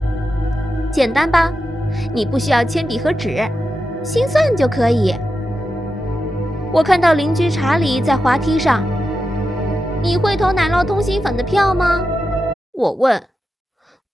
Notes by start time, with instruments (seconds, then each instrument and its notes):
Already playing: synth drone G#1 G#2, ambient pad E4 B4 F#5 G5
1.80 ambient pad G3
2.39 ambient pad D4
4.23 ambient pad A4
11.16 ambient pad E4, synth texture E5